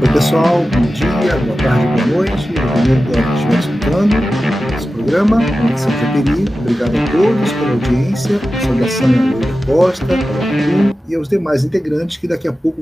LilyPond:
<<
  \new Staff \with { instrumentName = "Overdriven electric guitar" } { \clef bass \time 4/4 \key c \lydian \tempo 4 = 153 d,4 f,16 d,8 g,16 d,8 d,8. c16 d,16 d,16 | d,4 f,16 d,8 g,16 d,8 d,8. c16 d,16 d,16 | d,4 f,16 d,8 g,16 d,8 d,16 g,16 c16 d,16 g,16 c16 | d,16 d,8 d,8 r16 d,16 d16 d,8 c8 d8. d,16 |
d,16 d,8 d,8 r16 d,16 d16 d,8 c8 d8. d,16 | c16 c8 c8 r16 c16 c'16 c8 a8 c'8. c16 | c16 c8 c8 r16 c16 c'16 c8 a16 d8. c8 | }
  \new DrumStaff \with { instrumentName = "Drums" } \drummode { \time 4/4 <cymc bd>4 <cymc sn>8. bd16 cymc8 bd8 <cymc sn>16 <bd sn>8. | <cymc bd>4 <cymc sn>8. bd16 cymc8 bd16 sn16 <cymc sn>16 bd8. | <cymc bd>4 <cymc sn>8. bd16 cymc8 bd8 <cymc sn>16 sn16 sn8 | <hho bd>4 <hho sn>8 bd16 sn16 <hho bd>4 <hho sn>4 |
<hho bd>8 bd8 <hho sn>8 bd16 <bd sn>16 <hho bd>16 sn8. <hho sn>4 | <hho bd>4 <hho sn>8 bd16 sn16 <hho bd>4 <hho sn>4 | <hho bd>8 bd8 <hho sn>8 bd16 <bd sn>16 <hho bd>16 sn8. <hho sn>4 | }
>>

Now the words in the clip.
Oi, pessoal. Bom dia, boa tarde, boa noite, dependendo da hora que estiver escutando nosso programa, Conexão Japeri. Obrigado a todos pela audiência. Uma saudação ao Euler Costa, ao Arthur e aos demais integrantes que daqui a pouco